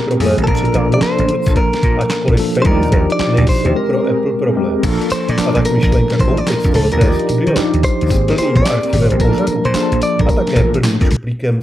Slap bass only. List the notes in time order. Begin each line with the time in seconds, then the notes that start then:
0.20 F2
0.38 A1
0.47 A#1
0.74 A#1
1.01 muted slap bass stroke
1.19 A1
1.47 A#1
1.56 A#1
1.83 A#2
2.65 D#2
2.93 D#2
3.20 muted slap bass stroke
3.38 D2
3.65 D#2
4.83 A#1
5.11 muted slap bass stroke
5.29 A#2
5.39 muted slap bass stroke
5.56 A#1
5.83 A#1
6.20 A1
6.65 F2
6.75 C#2
6.93 D2
7.02 D#2
7.29 muted slap bass stroke
7.47 D#3
7.56 muted slap bass stroke
7.74 D#2
8.02 D#2
8.11 G#1
8.39 muted slap bass stroke
8.56 A#1
8.93 G#1
9.11 A1
9.20 A#1
9.48 muted slap bass stroke
9.65 A#2
9.74 muted slap bass stroke
9.92 A#1
10.20 A#1
10.56 A1
11.01 F2
11.11 C#2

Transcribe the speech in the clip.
problémy přitáhnout tvůrce, ačkoliv peníze nejsou pro Apple problém. A tak myšlenka koupit stoleté studio s plným archivem pořadů a také plným šuplíkem